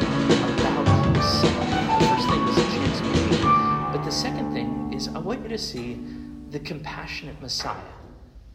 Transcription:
Already playing: C#4
0.00 C#2 A2 E3 A3 C#4 E4 A4, kick, snare
0.10 snare
0.17 A3 C#4 E4 A4, snare
0.29 B1 A2 F#3 A3 C#4 E4 A4, snare, hi-hat pedal
0.46 A3 C#4 E4 A4, snare
0.58 A1 A2 E3 A3 C#4 E4 A4, kick, snare
0.75 A3 C#4 E4 A4
0.86 C#2 A2 F#3 A3 C#4 E4 A4 C#5, hi-hat pedal, mid tom
1.03 A3 C#4 E4 A4, floor tom
1.15 D2 D3 A3 D4 F#4 A4 D5, kick, snare
1.31 D4 F#4 A4, snare
1.42 E2 D3 A3 B3 D4 F#4 A4, kick, snare, hi-hat pedal
1.60 D4 F#4 A4 F#5, snare
1.66 snare
1.71 F#2 D3 A3 D4 F#4 A4 F#5, kick, snare
1.80 snare
1.88 D4 F#4 A4 A5, snare
2.00 B2 D3 A3 B3 D4 F#4 A4, kick, snare, hi-hat pedal
2.17 D4 F#4 A4 B5, snare
2.23 snare
2.28 A2 E3 A3 C#4 E4 A4 C#6, kick, snare
2.45 A3 C#4 E4 A4, snare
2.56 G2 A2 E3 F#3 A3 C#4 E4 A4, kick, snare, hi-hat pedal
2.74 A3 C#4 E4 A4, snare
2.80 snare
2.85 F#2 A2 E3 A3 C#4 E4 A4, kick, snare
3.03 A3 C#4 E4 A4, snare
3.14 E2 A2 E3 F#3 A3 C#4 E4 A4, kick, snare, hi-hat pedal
3.31 A3 C#4 E4 A4, snare
3.41 D2 D3 A3 D6, kick
3.46 D4 F#4
3.50 A4

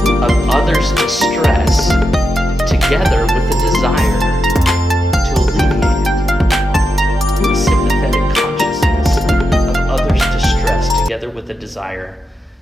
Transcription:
Already playing: G1 G3 A#3 D4 F4 A#4 D5
0.02 G3 A#3 F5 D6, closed hi-hat
0.07 D4 F4
0.29 G1 C6, kick
0.51 A#5, closed hi-hat
0.74 C5 C6, closed hi-hat
0.98 A#4 D6, clap, closed hi-hat
1.20 G3 A#3 D4 F4 D5 A#5, closed hi-hat
1.44 D2 F5 A#5, kick, closed hi-hat
1.67 G1 F5 A5, kick, closed hi-hat
1.75 cross-stick, closed hi-hat
1.83 F3, closed hi-hat
1.89 F1 A3 C4 A4 C5 F5 A5, kick, closed hi-hat
1.94 F4
2.02 cross-stick
2.13 F1 D#5 G5, kick
2.36 F5, closed hi-hat
2.59 D#5, closed hi-hat
2.71 F1, kick
2.82 F5, clap, closed hi-hat
3.05 F1 G5 A5, kick, closed hi-hat
3.29 A5, closed hi-hat
3.52 A#5, closed hi-hat
3.60 closed hi-hat
3.67 closed hi-hat
3.71 F3 A3 C6, closed hi-hat
3.76 C4 F4
3.97 F1 A#5 C6, kick, open hi-hat
4.21 A5, closed hi-hat
4.44 A#5, closed hi-hat
4.50 closed hi-hat
4.56 F2, kick, closed hi-hat
4.61 closed hi-hat
4.66 A5 C6, clap, closed hi-hat
4.90 A5, closed hi-hat
5.13 F1 F5 G5, kick, closed hi-hat
5.36 F1 A5, kick, closed hi-hat
5.48 cross-stick
5.56 G1 G3 A#3 G5, kick, closed hi-hat
5.60 D4 F4 A#4 D5
5.71 cross-stick
5.82 G1 F5 A#5, kick
6.05 G5, closed hi-hat
6.28 F5, closed hi-hat
6.40 G1, kick
6.52 G5, clap, closed hi-hat
6.74 G1 A5 C6, kick, closed hi-hat
6.98 A#5, closed hi-hat
7.21 D6, closed hi-hat
7.29 closed hi-hat
7.36 G3, closed hi-hat
7.43 A#3 D4 D6, closed hi-hat
7.47 F4
7.67 G1 C6, kick
7.90 A#5, closed hi-hat
8.13 C5 C6, closed hi-hat
8.36 A#4 D6, clap, closed hi-hat
8.58 G3 A#3 D4 F4 D5 A#5, closed hi-hat
8.82 D2 F5 A#5, kick, closed hi-hat
9.06 G1 F5 A5, kick, closed hi-hat
9.13 cross-stick, closed hi-hat
9.21 F3, closed hi-hat
9.27 F1 A3 C4 F4 A4 C5 F5 A5, kick, closed hi-hat
9.32 F4
9.40 cross-stick
9.52 F1 D#5 G5, kick
9.74 F5, closed hi-hat
9.98 D#5, closed hi-hat
10.10 F1, kick
10.21 F5, clap, closed hi-hat
10.43 F1 G5 A5, kick, closed hi-hat
10.67 A5, closed hi-hat
10.90 A#5, closed hi-hat
10.98 closed hi-hat

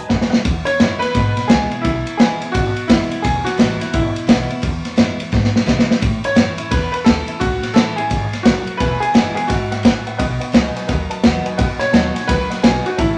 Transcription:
0.08 F#2 B4 D#5 F#5 G#5, kick, snare
0.21 snare
0.29 B4 D#5 F#5, muted upright bass stroke, snare
0.45 E2, kick, ride
0.65 C#5, ride
0.80 F#2 E3 G#3 B3 E4, snare, ride
0.99 E4 B4, muted upright bass stroke, snare, ride
1.04 B3
1.15 G#2 B2, kick, snare, ride
1.37 muted upright bass stroke, snare, ride
1.48 C#2 E3 G#3 B3 E4 G#4, kick, snare, ride
1.71 B3 E4, muted upright bass stroke, ride
1.81 B1 E2 E4, kick, ride
2.06 muted upright bass stroke, ride
2.17 F#1 E3 G#3 B3 E4 G#4, snare, ride
2.41 B3 E4, muted upright bass stroke, ride
2.52 G#1 B2 F#4, kick, ride
2.76 ride
2.88 F#1 E3 G#3 B3 E4, kick, snare, ride
3.11 B3 E4, muted upright bass stroke, ride
3.22 E1 E2 G#4, kick, ride
3.44 F#4, muted upright bass stroke, snare, ride
3.57 A1 E3 G#3 B3 E4, snare, ride
3.80 B3 E4, muted upright bass stroke, snare, ride
3.93 G#1 B2 E4, kick, ride
4.16 muted upright bass stroke, ride
4.27 B1 E3 G#3 B3 E4, kick, snare, ride
4.49 B3 E4, muted upright bass stroke, ride
4.62 E2, kick, ride
4.85 muted upright bass stroke, snare, ride
4.96 F#2 E3 G#3 B3 E4, snare, ride
5.19 B3 E4, muted upright bass stroke, ride
5.32 G#2 B2, kick, snare
5.44 snare
5.55 muted upright bass stroke, snare
5.66 B2 E3 G#3 B3 E4, kick, snare
5.79 snare
5.87 B3 E4, muted upright bass stroke, snare
6.01 A2, kick, ride
6.24 C#5, muted upright bass stroke, ride
6.35 F#2 E3 A3 C#4 E4, snare, ride
6.58 C#4 E4, muted upright bass stroke, ride
6.71 E2 B4, kick, ride
6.92 B4, ride
7.04 D#2 E3 A3 C#4 E4 A4, kick, snare, ride
7.27 C#4 E4, muted upright bass stroke, ride
7.40 C#2 A2 F#4, kick, ride
7.63 muted upright bass stroke, snare, ride
7.74 A1 E3 A3 C#4 E4 A4, snare, ride
7.96 C#4 E4 G#4, muted upright bass stroke, ride
8.10 G#1 G#2, kick, ride
8.33 muted upright bass stroke, snare, ride
8.43 F#1 F#2 F#4, kick, snare, ride
8.67 muted upright bass stroke, ride
8.77 E1 E2 B4 E5 G#5, kick, ride
9.00 G#4 B4 E5 G#5, ride
9.13 F#1 E3 G#3 B3 E4 B4 E5 F#5, snare, ride
9.35 B3 E4 G#4 B4 E5 F#5, muted upright bass stroke, ride
9.47 G#1 G#2 F#4 B4 E5 F#5, kick, snare, ride
9.71 B4 E5 F#5, snare, ride
9.83 A2 B4 E5 G#5, kick, snare, ride
10.06 B4 E5 F#5, muted upright bass stroke, ride
10.17 B1 B2 B4 D#5 F#5, kick, ride
10.39 B4 D#5 F#5, ride
10.52 C#2 F#3 B3 D#4 F#4 B4 D#5 G#5, snare, ride
10.75 B4 D#5 G#5, snare, ride
10.87 D#2 F#2 B4 D#5 F#5, kick, snare, ride
11.09 B4 D#5 A5, muted upright bass stroke, ride
11.23 E2 F#3 B3 D#4 F#4 B4 D#5 F#5, kick, snare, ride
11.45 D#4 F#4 B4 D#5 G#5, ride
11.57 F#2 B2 B4 D#5 F#5, kick, ride
11.79 B4 C#5 D#5 F#5, muted upright bass stroke, snare, ride
11.92 D#2 F#3 B3 D#4 F#4 B4 D#5 A5, snare, ride
12.14 D#4 F#4 B4 D#5 G#5, muted upright bass stroke, snare, ride
12.27 C#2 F#2 B4 D#5 F#5, kick, snare, ride
12.50 B4 D#5 F#5, muted upright bass stroke, snare, ride
12.62 B1 F#3 B3 D#4 F#4 G#4 B4 D#5 F#5, kick, snare, ride
12.84 D#4 F#4 B4 D#5 G#5, ride
12.97 A1 A2 E4 C#5 E5 A5, kick, ride

